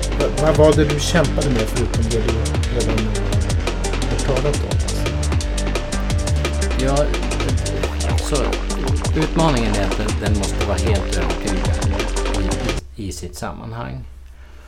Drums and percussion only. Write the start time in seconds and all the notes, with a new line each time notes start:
0.03 closed hi-hat, cabasa
0.12 snare
0.20 snare, closed hi-hat, ride
0.38 snare, closed hi-hat, ride, cabasa
0.46 snare, ride
0.55 kick, closed hi-hat, ride
0.64 snare, cabasa
0.72 kick, closed hi-hat, ride, cabasa
0.81 snare
0.90 snare, closed hi-hat, ride
0.98 cabasa
1.07 snare, open hi-hat, ride, cabasa
1.16 snare, closed hi-hat
1.24 closed hi-hat, ride
1.42 snare, closed hi-hat, ride, cabasa
1.50 snare, ride
1.55 snare, ride
1.59 snare, closed hi-hat
1.68 snare, closed hi-hat, cabasa
1.76 kick, snare, closed hi-hat, ride, cabasa
1.85 ride
1.94 kick, closed hi-hat, ride
2.03 cabasa
2.11 closed hi-hat, ride, cabasa
2.19 snare
2.28 snare, closed hi-hat, ride
2.37 snare
2.46 closed hi-hat, ride, cabasa
2.54 kick, snare, closed hi-hat
2.63 closed hi-hat, ride
2.81 closed hi-hat, ride, cabasa
2.89 snare
2.97 snare, closed hi-hat, ride
3.15 closed hi-hat, ride, cabasa
3.24 snare
3.32 kick, closed hi-hat, ride
3.41 snare, cabasa
3.50 kick, closed hi-hat, ride, cabasa
3.58 snare
3.67 snare, closed hi-hat, ride
3.84 snare, open hi-hat, ride, cabasa
3.93 snare, closed hi-hat
4.02 snare, closed hi-hat, ride
4.11 snare, ride
4.19 snare, closed hi-hat, ride, cabasa
4.28 snare, ride
4.37 snare, closed hi-hat, ride
4.45 snare
4.54 kick, snare, closed hi-hat, ride, cabasa
4.63 ride
4.71 kick, closed hi-hat, ride
4.80 cabasa
4.89 closed hi-hat, ride, cabasa
4.97 snare
5.06 snare, closed hi-hat, ride
5.15 snare
5.23 closed hi-hat, ride, cabasa
5.32 kick, snare, closed hi-hat
5.40 closed hi-hat, ride
5.57 closed hi-hat, ride, cabasa
5.67 snare
5.75 snare, closed hi-hat, ride
5.93 snare, closed hi-hat, ride, cabasa
6.02 snare
6.10 kick, closed hi-hat, ride
6.19 cabasa
6.27 kick, closed hi-hat, ride, cabasa
6.36 snare, closed hi-hat
6.44 snare, closed hi-hat, ride
6.53 cabasa
6.62 open hi-hat, cabasa
6.71 snare, closed hi-hat
6.79 closed hi-hat, ride
6.88 cabasa
6.97 closed hi-hat, ride, cabasa
7.14 snare, closed hi-hat, ride
7.22 snare, closed hi-hat, ride
7.31 snare, closed hi-hat, ride, cabasa
7.40 snare, ride
7.49 kick, closed hi-hat, ride
7.57 cabasa
7.66 closed hi-hat, ride, cabasa
7.75 snare
7.83 snare, closed hi-hat, ride
7.92 snare
8.01 closed hi-hat, ride, cabasa
8.09 kick, snare, closed hi-hat
8.18 closed hi-hat, ride
8.35 closed hi-hat, ride, cabasa
8.44 snare
8.52 snare, closed hi-hat, ride
8.70 closed hi-hat, ride, cabasa
8.79 snare
8.87 kick, closed hi-hat, ride
8.96 snare, cabasa
9.05 kick, closed hi-hat, ride, cabasa
9.13 snare
9.22 snare, closed hi-hat, ride
9.39 snare, open hi-hat, ride, cabasa
9.48 snare, closed hi-hat
9.57 snare, closed hi-hat, ride
9.65 snare, ride
9.74 snare, closed hi-hat, ride, cabasa
9.83 snare, ride
9.92 snare, closed hi-hat, ride
10.00 snare
10.09 kick, snare, closed hi-hat, ride, cabasa
10.17 ride
10.26 kick, closed hi-hat, ride
10.35 cabasa
10.43 closed hi-hat, ride, cabasa
10.52 snare
10.61 snare, closed hi-hat, ride
10.70 snare
10.78 closed hi-hat, ride, cabasa
10.87 kick, snare, closed hi-hat
10.95 closed hi-hat, ride
11.13 closed hi-hat, cabasa
11.22 snare
11.29 snare, closed hi-hat, ride
11.47 snare, closed hi-hat, ride, cabasa
11.56 snare, ride
11.65 kick, closed hi-hat, ride
11.74 snare, cabasa
11.82 kick, closed hi-hat, ride, cabasa
11.92 snare
11.99 snare, closed hi-hat, ride
12.08 cabasa
12.17 snare, open hi-hat, ride, cabasa
12.26 snare, closed hi-hat
12.34 closed hi-hat, ride
12.51 snare, closed hi-hat, ride, cabasa
12.60 snare, ride
12.64 snare, ride
12.69 snare, closed hi-hat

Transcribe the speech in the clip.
Vad, vad var det du kämpade med förutom det du redan nu har, har talat om? Alltså, Ja, eh, alltså eh, utmaningen är att den- måste vara helt övertygande i, i, i sitt sammanhang.